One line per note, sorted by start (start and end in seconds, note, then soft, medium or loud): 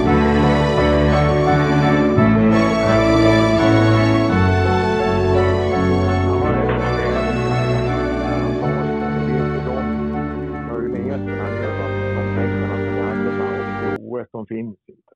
0.00 2.01 A3 loud
0.00 1.11 B5 loud
0.04 2.13 D2 medium
0.04 0.68 D2 medium
0.04 0.68 D3 loud
0.04 0.21 F#3 medium
0.04 0.21 F#4 medium
0.04 2.01 F#4 loud
0.04 0.22 A4 medium
0.04 1.09 B4 loud
0.04 0.44 E5 medium
0.04 0.15 F#5 medium
0.22 0.40 A3 medium
0.22 0.40 A4 medium
0.22 0.52 A4 medium
0.40 0.58 F#3 medium
0.40 0.58 F#4 medium
0.40 0.57 A4 medium
0.40 0.59 B4 medium
0.40 1.48 D5 loud
0.40 0.51 F#5 medium
0.59 0.76 A3 medium
0.59 0.76 A4 medium
0.59 0.87 A4 medium
0.75 1.39 D2 medium
0.75 1.39 D3 loud
0.75 0.92 F#3 medium
0.75 0.92 F#4 medium
0.75 0.92 A4 medium
0.75 1.05 D5 medium
0.75 0.86 F#5 medium
0.94 1.11 A3 medium
0.94 1.23 F#4 medium
0.94 1.12 A4 medium
1.11 1.29 F#3 medium
1.11 1.29 F#4 medium
1.11 1.28 A4 medium
1.11 1.47 C#5 medium
1.11 1.40 D5 medium
1.11 1.22 F#5 medium
1.11 1.47 C#6 loud
1.29 1.47 A3 medium
1.29 1.58 F#4 medium
1.29 1.47 A4 medium
1.46 2.09 D2 medium
1.46 2.09 D3 loud
1.46 1.64 F#3 medium
1.46 1.75 D4 medium
1.46 1.64 F#4 medium
1.46 1.62 A4 medium
1.46 2.17 D5 loud
1.46 1.55 F#5 medium
1.46 1.82 F#5 loud
1.46 2.17 D6 loud
1.64 1.82 A3 medium
1.64 1.82 C#4 medium
1.64 1.82 A4 medium
1.82 1.99 F#3 medium
1.82 2.10 D4 medium
1.82 1.99 F#4 medium
1.82 1.97 A4 medium
1.82 2.19 D5 medium
1.82 1.91 F#5 medium
1.99 2.17 A3 medium
1.99 2.17 F#4 medium
1.99 2.17 A4 medium
2.17 2.79 A1 medium
2.17 3.19 A2 loud
2.17 2.79 A2 loud
2.17 4.26 A2 medium
2.17 6.39 A3 loud
2.17 2.33 C#4 medium
2.17 2.33 E4 medium
2.17 4.26 E4 loud
2.17 2.32 A4 medium
2.17 3.61 E5 loud
2.17 2.26 E5 medium
2.35 2.52 A3 medium
2.35 2.51 C#4 medium
2.35 2.63 A4 medium
2.51 2.69 C#4 medium
2.51 2.70 E4 medium
2.51 2.68 A4 medium
2.51 2.70 B4 medium
2.51 2.84 C#5 loud
2.51 2.61 E5 medium
2.51 2.85 C#6 loud
2.70 2.88 A3 medium
2.70 2.87 C#4 medium
2.70 2.99 A4 medium
2.87 3.51 A1 loud
2.87 3.51 A2 medium
2.87 3.04 C#4 medium
2.87 3.05 E4 medium
2.87 3.04 A4 medium
2.87 3.16 C#5 medium
2.87 3.59 D5 loud
2.87 2.98 E5 medium
2.87 3.59 D6 loud
3.06 3.24 A3 medium
3.06 3.23 C#4 medium
3.06 3.34 E4 medium
3.23 3.40 C#4 medium
3.23 3.41 E4 medium
3.23 3.40 A4 medium
3.23 3.52 C#5 medium
3.23 3.32 E5 medium
3.41 3.59 A3 medium
3.41 3.58 C#4 medium
3.41 3.70 E4 medium
3.58 4.22 A1 medium
3.58 4.21 A2 medium
3.58 3.87 C#4 medium
3.58 3.76 C#4 medium
3.58 3.76 E4 medium
3.58 3.75 A4 medium
3.58 4.29 C#5 loud
3.58 3.69 E5 medium
3.58 3.96 F#5 medium
3.58 4.29 C#6 loud
3.78 3.95 A3 medium
3.78 3.95 B3 medium
3.78 3.94 C#4 medium
3.94 4.23 C#4 medium
3.94 4.11 C#4 medium
3.94 4.12 E4 medium
3.94 4.10 A4 medium
3.94 4.28 E5 medium
3.94 4.04 E5 medium
4.12 4.30 A3 medium
4.12 4.30 C#4 medium
4.12 4.30 E4 medium
4.29 4.92 F#1 medium
4.29 4.92 F#2 medium
4.29 6.39 F#2 medium
4.29 4.46 F#3 medium
4.29 4.46 F#4 medium
4.29 8.58 F#4 medium
4.29 5.35 A4 loud
4.29 4.46 A4 medium
4.29 5.01 F#5 loud
4.29 4.38 F#5 medium
4.29 5.33 A5 loud
4.47 4.65 A3 medium
4.47 4.75 A4 medium
4.47 4.65 A4 medium
4.65 4.83 F#3 medium
4.65 4.83 F#4 medium
4.65 4.81 A4 medium
4.65 4.82 B4 medium
4.65 4.75 F#5 medium
4.82 5.00 A3 medium
4.82 5.10 A4 medium
4.82 5.00 A4 medium
5.00 5.63 F#1 medium
5.00 5.63 F#2 loud
5.00 5.17 F#3 medium
5.00 5.17 F#4 medium
5.00 5.16 A4 medium
5.00 5.28 C#5 medium
5.00 5.37 C#5 medium
5.00 5.08 F#5 medium
5.17 5.36 A3 medium
5.17 5.46 F#4 medium
5.17 5.36 A4 medium
5.35 5.54 F#3 medium
5.35 5.54 F#4 medium
5.35 5.52 A4 medium
5.35 5.71 B4 medium
5.35 5.64 C#5 medium
5.35 5.73 D5 medium
5.35 5.44 F#5 medium
5.35 5.72 B5 loud
5.53 5.72 A3 medium
5.53 5.82 F#4 medium
5.53 5.72 A4 medium
5.70 6.35 F#1 medium
5.70 6.34 F#2 medium
5.70 5.88 F#3 medium
5.70 6.00 C#4 medium
5.70 5.89 F#4 medium
5.70 5.88 A4 medium
5.70 6.41 C#5 medium
5.70 6.18 C#5 medium
5.70 5.80 F#5 medium
5.70 6.42 C#6 medium
5.89 6.08 A3 medium
5.89 6.07 B3 medium
5.89 6.07 A4 medium
6.07 6.25 F#3 medium
6.07 6.36 C#4 medium
6.07 6.26 F#4 medium
6.07 6.23 A4 medium
6.07 6.15 F#5 medium
6.26 6.43 A3 medium
6.26 6.43 F#4 medium
6.26 6.44 A4 medium
6.41 8.58 B1 medium
6.41 8.59 B1 medium
6.41 8.58 B2 medium
6.41 10.53 A3 medium
6.41 7.84 A3 medium
6.41 7.83 F#4 medium
6.41 6.60 A4 medium
6.41 7.15 B4 medium
6.41 6.49 F#5 medium
6.62 6.90 A4 medium
6.77 6.95 A4 medium
6.77 6.97 B4 soft
6.77 7.12 D5 medium
6.77 6.85 F#5 medium
6.77 7.13 D6 medium
6.98 7.26 A4 medium
7.13 7.30 A4 medium
7.13 7.44 D5 medium
7.13 7.52 E5 medium
7.13 7.87 E5 medium
7.13 7.21 F#5 medium
7.13 7.87 E6 medium
7.34 7.62 F#4 soft
7.50 7.67 A4 medium
7.50 7.89 D5 medium
7.50 7.80 D5 medium
7.50 7.58 F#5 medium
7.70 7.99 F#4 soft
7.86 8.61 A3 medium
7.86 8.17 D4 soft
7.86 8.61 F#4 medium
7.86 8.04 A4 medium
7.86 8.62 D5 medium
7.86 7.95 F#5 medium
7.86 8.25 F#5 medium
7.86 8.62 D6 medium
8.06 8.24 C#4 soft
8.23 8.55 D4 soft
8.23 8.41 A4 soft
8.23 8.33 F#5 medium
8.23 8.61 G#5 medium
8.44 8.62 F#4 soft
8.62 10.66 D2 medium
8.62 10.86 D2 medium
8.62 10.66 D3 medium
8.62 10.66 A3 medium
8.62 10.53 F#4 medium
8.62 10.52 F#4 medium
8.62 10.66 F#4 medium
8.62 8.80 A4 medium
8.62 8.71 F#5 medium
8.62 10.48 F#5 medium
8.62 10.52 F#5 medium
8.82 9.12 A4 soft
9.00 9.16 A4 soft
9.00 9.20 B4 soft
9.00 9.09 F#5 soft
9.20 9.50 A4 soft
9.38 9.54 A4 soft
9.38 9.69 D5 soft
9.38 9.47 F#5 soft
9.59 9.88 F#4 soft
9.77 9.93 A4 soft
9.77 10.07 D5 soft
9.77 9.85 F#5 soft
9.96 10.26 F#4 soft
10.14 10.45 D4 soft
10.14 10.31 A4 soft
10.14 10.22 F#5 soft
10.34 10.53 C#4 soft
10.52 10.83 D4 soft
10.52 10.69 A4 soft
10.52 10.61 F#5 soft
10.73 10.91 F#4 soft
10.89 13.96 G1 medium
10.89 13.96 G2 medium
10.89 11.62 G2 soft
10.89 13.96 G3 medium
10.89 13.96 A#3 medium
10.89 11.08 A#3 medium
10.89 13.96 G4 medium
10.89 13.96 D5 medium
11.10 11.27 D4 soft
11.26 11.46 D4 medium
11.26 11.46 G4 medium
11.26 11.46 A#4 medium
11.26 11.44 A#4 medium
11.44 11.65 F4 medium
11.44 11.64 A#4 soft
11.44 11.61 D5 medium
11.44 11.63 D5 medium
11.62 12.38 D#4 medium
11.62 11.82 G4 soft
11.62 12.34 G4 soft
11.62 12.33 A#4 soft
11.62 12.38 C5 medium
11.62 12.36 C5 medium
11.62 12.33 D5 soft
11.82 12.00 D4 soft
12.00 12.18 A#3 soft
12.19 12.37 D4 soft
12.36 13.12 D4 medium
12.36 13.06 D4 soft
12.36 12.55 G4 soft
12.36 13.06 G4 soft
12.36 13.10 A#4 medium
12.36 13.11 A#4 medium
12.36 13.07 A#4 soft
12.55 12.73 A#4 soft
12.73 12.92 G4 soft
12.92 13.10 D4 soft
13.09 13.81 G2 medium
13.09 13.27 A#3 medium
13.09 13.96 A#3 medium
13.09 13.96 G4 medium
13.28 13.46 D4 medium
13.46 13.65 G4 medium
13.65 13.83 A#4 medium
13.84 13.96 A#3 soft
13.84 13.96 D4 soft
13.84 13.96 G4 medium
13.84 13.96 G4 soft